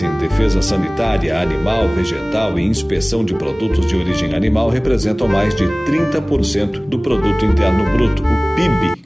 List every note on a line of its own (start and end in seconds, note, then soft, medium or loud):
0.00 0.21 D2 medium
0.00 0.20 F4 medium
0.00 0.28 G4 medium
0.29 0.59 G1 medium
0.29 0.44 D4 medium
0.29 0.39 A4 medium
0.38 0.65 A#4 medium
0.49 0.76 D4 medium
0.67 0.97 D2 medium
0.67 1.20 G4 medium
0.86 1.14 G4 medium
1.05 1.20 G1 medium
1.24 1.38 F4 medium
1.42 1.72 G1 medium
1.42 1.57 G4 medium
1.42 1.72 A#4 medium
1.62 1.76 A4 medium
1.70 1.81 C5 medium
1.80 2.10 D2 medium
1.80 2.09 F4 medium
1.80 2.52 A#4 medium
2.18 2.48 G1 medium
2.18 2.33 D4 medium
2.39 2.66 D4 medium
2.56 2.85 D2 medium
2.76 3.03 G4 medium
2.95 3.09 G1 medium
3.14 3.27 F4 medium
3.33 3.62 G1 medium
3.33 3.46 G4 medium
3.33 3.37 A4 medium
3.44 3.72 A#4 medium
3.52 3.65 A4 medium
3.70 4.00 D2 medium
3.70 3.98 F4 medium
3.70 3.75 C5 medium
3.79 4.09 A#4 medium
4.08 4.37 G1 medium
4.08 4.22 D4 medium
4.08 4.26 D5 medium
4.27 4.55 D4 medium
4.46 4.75 D2 medium
4.65 4.93 G4 medium
4.84 4.98 G1 medium
5.03 5.16 F4 medium
5.21 5.50 G1 medium
5.21 5.35 G4 medium
5.21 5.32 A#4 medium
5.29 5.56 C5 medium
5.58 5.88 D2 medium
5.58 5.87 F4 medium
5.58 5.67 D5 medium
5.68 5.98 C5 medium
5.97 6.26 G1 medium
5.97 6.11 D4 medium
5.97 6.14 D5 medium
6.17 6.44 D4 medium
6.34 6.63 D2 medium
6.54 6.82 G4 medium
6.72 6.87 G1 medium
6.92 7.05 F4 medium
7.10 7.39 G1 medium
7.10 7.20 G4 medium
7.10 7.24 G4 medium
7.21 7.49 A4 medium
7.30 7.43 A4 medium
7.48 7.77 D2 medium
7.48 7.76 F4 medium
7.48 7.52 A#4 medium
7.58 7.87 A4 medium
7.85 8.15 G1 medium
7.85 8.00 D4 medium
7.85 8.05 C5 medium
8.04 8.13 A#4 medium
8.23 8.53 D2 medium
8.23 8.94 A4 medium
8.42 8.70 G4 medium
8.62 8.76 G1 medium
8.81 8.94 F4 medium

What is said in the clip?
em defesa sanitária animal, vegetal e inspeção de produtos de origem animal representam mais de 30% do produto interno bruto, o PIB